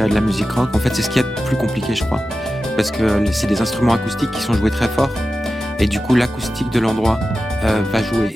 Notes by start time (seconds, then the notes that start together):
Already playing: B4
0.10 B1 B2 G3 D4 E4 G4 B4 D5, pandeiro, tamborim, shaker, surdo
0.27 G4 B4 D5, pandeiro, shaker
0.41 E4 G4 A4 B4 D5, pandeiro, tamborim
0.55 G3 D4 E4 G4 B4 D5, pandeiro, shaker, surdo
0.73 B1 B2 B4, pandeiro, shaker, surdo
0.89 G3 D4 E4 G4 B4 D5, pandeiro, tamborim, shaker
1.02 E4 G4 B4 D5, pandeiro, tamborim
1.19 B1, pandeiro, shaker, surdo
1.36 C2 C3 A3 E4 G4 A4 C5 E5 G5, pandeiro, tamborim, shaker, surdo
1.54 pandeiro, shaker
1.67 A4 C5 E5 G5, pandeiro, shaker
1.80 E2 A3 E4 G4 A4 C5 E5 G5, pandeiro, tamborim, shaker, surdo
2.00 E2 C3 E5, pandeiro, shaker, surdo
2.15 C5 E5 G5, pandeiro, shaker
2.29 A3 E4 G4 A4 C5 D5 E5 G5, pandeiro, tamborim, shaker
2.44 C2 C5 E5 G5, pandeiro, tamborim, shaker, surdo
2.62 D2 D3 A3 C4 D4 G4 C5 D5, pandeiro, tamborim, shaker, surdo
2.78 G4 C5 D5, pandeiro, shaker
2.87 E5
2.92 A3 C4 D4 G4 C5 D5, pandeiro, tamborim
3.08 D4 G4 C5 D5, pandeiro, shaker, surdo
3.26 A1 A2, pandeiro, shaker, surdo
3.41 A3 C4 G4 C5 D5, pandeiro, tamborim, shaker
3.56 D4 G4 C5 D5, pandeiro, tamborim
3.72 D2, pandeiro, shaker, surdo
3.88 G1 G3 D4 F#4 G4 B4 D5, pandeiro, tamborim, shaker, surdo
4.07 pandeiro, shaker
4.19 F#4 G4 A4 B4 D5, pandeiro
4.34 D2 D4 F#4 G4 B4 D5, pandeiro, tamborim, shaker, surdo
4.52 D2 D3 B4, pandeiro, shaker, surdo
4.69 G4 B4 D5, pandeiro, shaker
4.82 D4 F#4 G4 B4 D5, pandeiro, tamborim
4.97 G1 G4 B4 D5, pandeiro, tamborim, shaker, surdo
5.14 D2 D3 A3 C4 D4 F#4 A4 C5 D5 F#5, pandeiro, tamborim, shaker, surdo
5.31 A4 C5 F#5, pandeiro, shaker
5.45 A3 C4 D4 F#4 A4 C5 F#5, pandeiro, tamborim
5.61 D4 A4 C5 F#5, pandeiro, shaker, surdo
5.78 A1 A2, pandeiro, shaker, surdo
5.95 A3 C4 F#4 A4 C5 F#5, pandeiro, tamborim, shaker
6.09 D4 A4 C5 F#5, pandeiro, tamborim
6.22 D2, pandeiro, shaker, surdo
6.41 A1 D3 A3 C4 D4 F#4 A4 C5 F#5, pandeiro, tamborim, shaker, surdo
6.60 pandeiro, shaker
6.72 D4 A4 C5 F#5, pandeiro, shaker
6.86 A1 A3 C4 D4 F#4 A4 C5 F#5, pandeiro, tamborim, shaker, surdo
7.04 A1 A2 E5, pandeiro, shaker, surdo
7.21 A4 C5 F#5, surdo, pandeiro, shaker
7.30 A3, surdo
7.35 C4 D4 F#4 A4 C5 D5 F#5, pandeiro
7.50 A1 A4 C5 F#5, pandeiro, shaker, surdo
7.63 F#4, surdo
7.67 G1 G3 B3 D4 F#4 G4 B4 D5, pandeiro, tamborim, shaker, surdo
7.84 G4 B4 D5, pandeiro, shaker
7.96 B3 D4 F#4 G4 B4 D5, pandeiro, tamborim
8.13 F#4 G4 B4 D5, pandeiro, shaker, surdo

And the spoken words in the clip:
euh, de la musique rock, en fait, c'est ce qu'il y a de plus compliqué, je crois, parce que c'est des instruments acoustiques qui sont joués très fort, et du coup, l'acoustique de l'endroit euh, va jouer